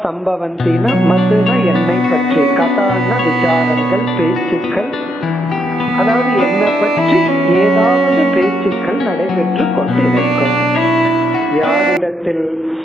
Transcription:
0.60 B2
0.88 F#3 C#5
1.18 D4
1.47 C#5
1.73 B3 D4
2.04 F#4
2.30 B3 C#4
2.60 B3 D4
2.89 B2
3.19 C#5
3.49 D4
3.77 C#5
4.07 D4
4.36 F#4
4.64 B3
4.93 D4
5.23 E3
5.52 B3 G4
5.80 B3
6.09 G4
6.39 B3 D4
6.67 E4
6.97 E3 E4
7.26 B3 C#4
7.55 F#3
7.84 F#4
8.12 A#3
8.42 F#4
8.72 A#3
9.00 C#4
9.29 F#3
9.59 A#3
9.88 B2 B3
10.17 D4 C#5
10.45 D4
10.75 E4 C#5
11.05 D4
11.34 F#4
11.63 B3 D4

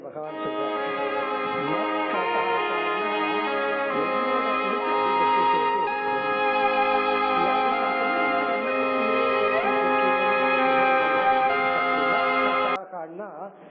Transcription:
0.29 G#2 D#4 G#4 C5
0.76 C#4
1.22 C4
1.68 D#4
2.14 F4 A#4 D#5
2.57 G#4
3.03 D#4
3.46 C#4
3.90 C4 G#4 D#5
4.82 C4 G#4 A#5
5.86 G#2 C4 G#4 G#5
7.25 G5
7.72 F5
8.64 C3 C4 G#4 D#5
9.65 C4 G#4 G#5
10.58 G5
11.49 F2 C4 G#4 F5

